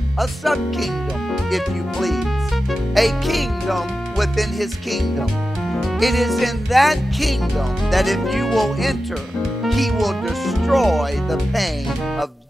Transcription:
0.00 C#2
0.27 F2, hi-hat pedal, ride
0.45 G#3 C#4 F#4 A#4
0.55 D#2, ride
0.75 F4
0.82 C#2, hi-hat pedal, ride
0.87 F#4
1.10 D#2 G#4, ride
1.29 G#3 C#4 F#4 A#4
1.38 F2, hi-hat pedal, ride
1.42 A#4
1.58 C#5
1.66 F#2 F#3 C4 F4 G#4, ride
1.86 F4
1.93 D#2 F#4, snare, hi-hat pedal, ride
2.11 kick
2.22 C#2 G#4, ride
2.48 C2 A#4, hi-hat pedal, ride
2.65 G#3 C#4 F#4 A#4 C#5, ride
2.76 A#1, ride
2.97 C#4
3.04 F1, hi-hat pedal, ride
3.22 G#3 C#4 D#4 F#4 A#4, ride
3.33 F#1 F4
3.50 muted upright bass stroke, kick
3.59 G#1 G#3 C#4 F#4 C#5, hi-hat pedal, ride
3.78 ride
3.88 A#1, ride
4.06 ride
4.16 C#2, hi-hat pedal, ride
4.34 ride
4.43 D#2, ride
4.72 F2, hi-hat pedal, ride
4.89 G#3 C#4 F#4 A#4, ride
4.99 D#2, ride
5.17 C#3 C#4
5.27 G#2 D#3 D#4, hi-hat pedal, ride
5.54 F#2 F3 F4, ride
5.66 D#2
5.73 C#2 A#3 D#4 G#4 C5
5.81 F2 F#3 F#4, hi-hat pedal, ride
5.93 D#2
5.98 C#2 A#3 A#4, ride
6.11 D#2, ride
6.28 G#3 C#4 F#4 A#4
6.38 C#2, snare, hi-hat pedal, ride
6.55 kick
6.65 F2, ride
6.83 G#3 C#4 F#4 C5
6.94 C2, hi-hat pedal, ride
7.11 kick
7.21 A#1 G#3 C#4 F#4 A#4, ride
7.40 F3 F4
7.49 F#1 F#3 F#4, hi-hat pedal, ride
7.66 ride
7.77 F1 G#3 G#4, snare, ride
7.94 F#3 C4 F4 G#4, kick
8.04 G#1 A#3 A#4, hi-hat pedal, ride
8.23 G#3 C#4 F#4 C#5
8.32 A#1, ride
8.50 snare
8.60 C#2, hi-hat pedal, ride
8.78 F#3 C4 F4 G#4
8.88 D#2, ride
9.16 F2, hi-hat pedal, ride
9.34 A#3 D#4 G#4 C5
9.45 A#2, ride
9.62 A#3 A#4
9.72 G#2, snare, hi-hat pedal, ride
9.89 kick, ride
10.00 F#2 G#3, ride
10.05 G#4
10.20 A#3 A#4
10.28 F2 C4, hi-hat pedal, ride
10.32 C5
10.45 F#3 C4 F4 G#4, ride
10.51 A3 A4
10.55 D#2 A#3, ride
10.59 A#4
10.83 D2, hi-hat pedal, ride
11.12 C#2 F#3 F#4, ride
11.29 G#3 C#4 F#4 A#4
11.39 C2, hi-hat pedal, ride
11.67 A#1, ride
11.85 C#3, snare, ride
11.89 C#4
11.96 F1 D#3, hi-hat pedal, ride
12.00 D#4

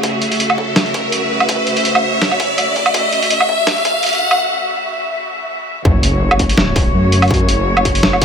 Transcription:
Already playing: C#3 A3 F#4, riser
0.03 E5, kick, closed hi-hat
0.22 closed hi-hat
0.32 open hi-hat
0.40 closed hi-hat
0.50 low woodblock
0.58 kick
0.76 snare, closed hi-hat
0.86 open hi-hat
0.94 kick, closed hi-hat
1.12 closed hi-hat
1.40 low woodblock
1.49 kick, closed hi-hat
1.67 closed hi-hat
1.77 open hi-hat
1.85 closed hi-hat
1.95 low woodblock
2.22 snare, closed hi-hat
2.31 low woodblock
2.40 kick, open hi-hat
2.58 closed hi-hat, low woodblock
2.76 kick, closed hi-hat
2.86 low woodblock
2.94 kick, closed hi-hat
3.12 closed hi-hat
3.22 open hi-hat
3.30 closed hi-hat
3.40 low woodblock
3.49 kick
3.67 snare, closed hi-hat
3.77 open hi-hat
3.85 kick, closed hi-hat
4.03 closed hi-hat
4.06 closed hi-hat
4.09 closed hi-hat
4.13 closed hi-hat
4.15 closed hi-hat
4.18 closed hi-hat
4.31 low woodblock
5.85 F#1 C#3 A3 F#4 C#5, kick, sub drop
6.03 closed hi-hat
6.31 low woodblock
6.39 kick, closed hi-hat
6.49 open hi-hat
6.58 snare
6.76 kick, open hi-hat
6.94 F#2
7.12 closed hi-hat
7.22 open hi-hat, low woodblock
7.28 kick, open hi-hat
7.34 open hi-hat
7.49 F#1, closed hi-hat
7.77 low woodblock
7.85 kick, closed hi-hat
7.95 open hi-hat
8.03 snare
8.13 low woodblock
8.22 kick, closed hi-hat

